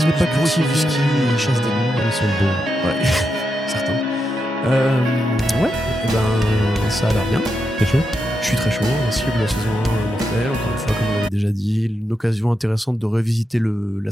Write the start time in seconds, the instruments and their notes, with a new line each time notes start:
Already playing: overdriven electric guitar G#2 D#3 G#3 B3 D#4, ambient pad B3 D#5 G#5 D#6, clean electric guitar G#4 C#5, lead electric guitar D#5
0.26 overdriven electric guitar G#3 B3 D#4, clean electric guitar G#4 B4
0.61 overdriven electric guitar D#3 G#3 B3 D#4, clean electric guitar G#4 B4, lead electric guitar B4
0.94 overdriven electric guitar G#3 B3 D#4, clean electric guitar A#5
1.28 overdriven electric guitar G#2 D#3 G#3 B3 D#4, clean electric guitar B4, lead electric guitar B4
1.63 overdriven electric guitar G#3 B3 D#4, clean electric guitar G#4 B4
1.98 overdriven electric guitar D#3 G#3 B3 D#4, clean electric guitar G#4 B4, lead electric guitar C#5
2.32 overdriven electric guitar G#3 B3 D#4, clean electric guitar G#4 C#5
2.66 overdriven electric guitar C#3 G#3 C#4 E4, ambient pad E4 C#5, clean electric guitar G#4 C#5, lead electric guitar D#5
2.99 overdriven electric guitar G#3 C#4 E4, clean electric guitar G#4 B4
3.33 overdriven electric guitar C#3 G#3 C#4 E4, clean electric guitar B4
3.38 clean electric guitar G#4
3.68 overdriven electric guitar G#3 C#4 E4, clean electric guitar A#4
4.03 overdriven electric guitar C#3 G#3 C#4 E4, clean electric guitar B4
4.37 overdriven electric guitar G#3 C#4 E4, clean electric guitar G#4 B4
4.71 overdriven electric guitar C#3 G#3 C#4 E4, clean electric guitar G#4 B4
5.05 overdriven electric guitar G#3 C#4 E4, clean electric guitar G#4 C#5
5.38 fingered electric bass E1, clean electric guitar E2 B4 C#5, overdriven electric guitar E3 F#3 B3, ambient pad B4 F#5, kick, open hi-hat
5.42 overdriven electric guitar E4, lead electric guitar E5
5.73 fingered electric bass E1, overdriven electric guitar F#3 B3 E4, clean electric guitar B4, open hi-hat
6.07 fingered electric bass E1, overdriven electric guitar E3 F#3 B3 E4, clean electric guitar B4, lead electric guitar B4, snare, open hi-hat
6.41 fingered electric bass E1, overdriven electric guitar B3 E4, clean electric guitar A#5, kick, open hi-hat
6.46 overdriven electric guitar F#3
6.75 fingered electric bass E1, overdriven electric guitar E3 F#3, clean electric guitar B4, lead electric guitar B4, kick, open hi-hat
6.80 overdriven electric guitar B3 E4
7.09 fingered electric bass E1, overdriven electric guitar E4, clean electric guitar B4, kick, open hi-hat
7.14 overdriven electric guitar F#3 B3
7.44 fingered electric bass E1, overdriven electric guitar E3 F#3, clean electric guitar B4, lead electric guitar C#5, snare, open hi-hat
7.48 overdriven electric guitar B3 E4, clean electric guitar B4
7.78 fingered electric bass E1, overdriven electric guitar B3 E4, clean electric guitar B4 C#5, open hi-hat
7.83 overdriven electric guitar F#3
8.13 fingered electric bass B1, overdriven electric guitar B2 D#3 F#3 B3 D#4, clean electric guitar B4 C#5, lead electric guitar D#5, ambient pad D#5 D#6, kick, open hi-hat
8.47 fingered electric bass B1, overdriven electric guitar B3 D#4, clean electric guitar B4, open hi-hat
8.51 overdriven electric guitar F#3
8.82 fingered electric bass B1, overdriven electric guitar D#3 F#3 B3 D#4, clean electric guitar B4, snare, open hi-hat
9.16 fingered electric bass B1, overdriven electric guitar B3 D#4, clean electric guitar A#5, kick, open hi-hat
9.21 overdriven electric guitar F#3
9.51 fingered electric bass B1, overdriven electric guitar B2 D#3 F#3 B3 D#4, clean electric guitar B4, kick, open hi-hat
9.85 fingered electric bass B1, overdriven electric guitar B3 D#4, clean electric guitar B4, kick, open hi-hat
9.90 overdriven electric guitar F#3
10.19 fingered electric bass B1, overdriven electric guitar D#3 F#3 B3 D#4, clean electric guitar B4, snare, open hi-hat
10.53 fingered electric bass B1, overdriven electric guitar F#3 B3 D#4, clean electric guitar B4 C#5, open hi-hat
10.87 fingered electric bass G#1, overdriven electric guitar G#2 D#3 G#3 B3 D#4, ambient pad B4 G#5, clean electric guitar B4 C#5, lead electric guitar D#5, kick, open hi-hat
11.21 fingered electric bass G#1, overdriven electric guitar G#3 B3 D#4, clean electric guitar B4, open hi-hat